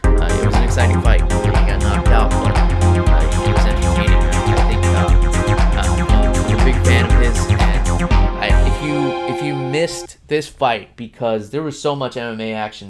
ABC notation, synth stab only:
X:1
M:4/4
L:1/16
Q:"Swing 16ths" 1/4=119
K:Fm
V:1 name="Synth stab"
[A,CEG] z [A,CEG] z3 [A,CEG] z3 [A,CEG] z4 z | [A,CEG]2 [A,CEG] z3 [A,CEG] z [A,CEG] z6 z | [A,CEG] z [A,CEG] z3 [A,CEG] z3 [A,CEG] z4 z | [A,CEG]2 [A,CEG] z3 [A,CEG] z [A,CEG] z6 z |
[A,CEG] z2 [A,CEG]2 z8 z3 |]